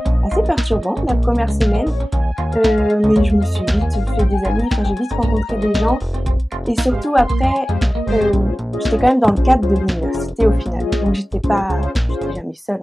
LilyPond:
<<
  \new Staff \with { instrumentName = "Analog polysynth" } { \time 4/4 \key bes \dorian \tempo 4 = 116 ees''4.~ ees''16 r4 r16 f''16 ees''16 des''8 | aes''8. f''8. ees''8 des''16 f''16 ees''8 f''16 aes''16 f''8 | g''16 aes''8 bes''16 g''16 aes''8 bes''8. ees''4 r8 | r4 f''8 aes''16 c'''8. aes''16 f''16 ees''4 |
<des' f' aes' c''>8 r16 <des' f' aes' ees''>8. r8 <des' f' aes' c''>16 r16 <des' f' aes' c''>8 r16 <des' f' aes' bes'>8 r16 | <des' f' aes' c''>8 r16 <des' f' aes' ees''>8. r8 <des' f' aes' c''>16 r16 <des' f' aes' c''>8 r16 <des' f' aes' c''>8 r16 | }
  \new Staff \with { instrumentName = "Analog polysynth" } { \time 4/4 \key bes \dorian r1 | r1 | r1 | r4 r16 <aes g' c''>16 r4 r16 <aes g' c''>16 r8 <aes g' c''>8 |
r1 | r1 | }
  \new Staff \with { instrumentName = "Clean electric guitar" } { \time 4/4 \key bes \dorian des'16 r16 f'16 r16 ees'16 r8 des'16 bes16 r8 aes16 r16 bes16 r16 des'16 | des'16 r16 f'16 r16 ees'16 r8 des'16 bes16 r8 aes16 r16 bes16 r16 c'16 | c'16 r16 f'16 r16 ees'16 r8 c'16 bes16 r8 aes16 r16 bes16 r16 c'16 | c'16 r16 f'16 r16 ees'16 r8 c'16 bes16 r8 aes16 r16 bes16 r16 c'16 |
r1 | r1 | }
  \new Staff \with { instrumentName = "Analog synth bass" } { \clef bass \time 4/4 \key bes \dorian bes,,8 bes,,8 r16 aes,,16 r16 aes,,16 bes,,8 des,8 bes,,8 bes,,8 | ees,8 ees,8 r16 des,16 r16 des,16 ees,8 f,8 ees,8 aes,,8~ | aes,,8 aes,,8 r16 aes,,16 r16 g,,16 g,,8 aes,,8 bes,,8 f,,8~ | f,,8 f,,8 r16 aes,,16 r16 f,,16 r16 f,16 r16 f,16 c,16 r16 g,,16 f,,16 |
bes,,8 bes,,8 r16 aes,,16 r16 aes,,16 bes,,8 des,8 bes,,8 f,,8 | bes,,8 bes,,8 r16 aes,,16 r16 aes,,16 bes,,8 des,8 bes,,8 g,,8 | }
  \new DrumStaff \with { instrumentName = "Drums" } \drummode { \time 4/4 <hh bd>8 hh16 hh16 <hh bd sn>16 hh16 hh16 hh16 <hh bd>16 hh16 hh16 hh16 <hh bd sn>16 hh16 hho16 hh16 | <hh bd>8 hh16 hh16 <hh bd sn>16 hh16 hh16 hh16 <hh bd>16 hh16 hh16 hh16 <hh bd sn>16 hh16 hho16 hh16 | <hh bd>8 hh16 hh16 <hh bd sn>16 hh16 hh16 hh16 <hh bd>16 hh16 hh16 hh16 <hh bd sn>16 hh16 hho16 hh16 | <hh bd>16 hh16 hh16 hh16 <hh bd sn>8 hh16 hh16 <hh bd>16 hh16 hh16 hh16 <hh bd sn>8 hho16 hh16 |
<hh bd>8 hh16 hh16 <hh bd sn>16 hh16 hh16 hh16 <hh bd>16 hh16 hh16 hh16 <hh bd sn>16 hh16 hh16 hh16 | <hh bd>8 hh16 hh16 <hh bd sn>16 hh16 hh16 hh16 <hh bd>16 hh16 hh16 hh16 <hh bd sn>16 hh16 hh16 hh16 | }
>>